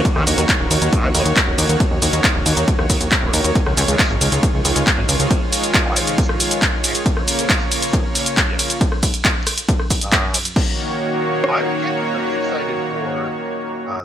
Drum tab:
CC |----------------|----------------|----------------|----------------|
RD |--x---x---x---x-|--x---x---x---x-|--x---x---x---x-|--x---x---x---x-|
HH |x-oxx-oxx-oxx-ox|x-oxx-oxx-oxx-ox|x-oxx-oxx-oxx-ox|x-oxx-oxx-oxx-ox|
SH |x-xxx-xxx-xxx-xx|x-xxx-xxx-xxx-xx|x-xxx-xxx-xxx-xx|x-xxx-xxx-xxx-xx|
CP |----x-------x---|----x-------x---|----x-------x---|----x-------x---|
SD |-r--------------|---------r------|-r--------------|---------r------|
BD |o---o---o---o---|o---o---o-o-o---|o---o---o---o---|o---o---o---o---|

CC |----------------|----------------|x---------------|----------------|
RD |--x---x---x---x-|--x---x---x---x-|----------------|----------------|
HH |x-oxx-oxx-oxx-ox|x-oxx-oxx-oxx-ox|----------------|----------------|
SH |x-xxx-xxx-xxx-xx|x-xxx-xxx-xxx-xx|----------------|----------------|
CP |----x-------x---|----x-------x---|----------------|----------------|
SD |-r--------------|-r----r--r------|--------r-------|----------------|
BD |o---o---o---o---|o-o-o---o-o-o---|o---------------|----------------|